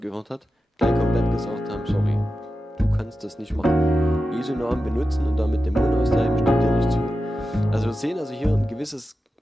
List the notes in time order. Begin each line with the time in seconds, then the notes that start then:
0.81 A#1 F3 A#3 C#4 G#4
1.74 muted upright bass stroke
1.89 G#1
2.80 G#1
3.50 D2
3.63 D#2 D#3 A#3 C#4 F#4
4.56 muted upright bass stroke
4.71 C#2
5.75 A#1 D#3 A#3 C#4 F#4
6.11 A1 D#3 A#3 C#4 F#4
6.46 A#1 F3 A#3 C#4 G#4
7.38 muted upright bass stroke
7.53 G#1
8.44 G#1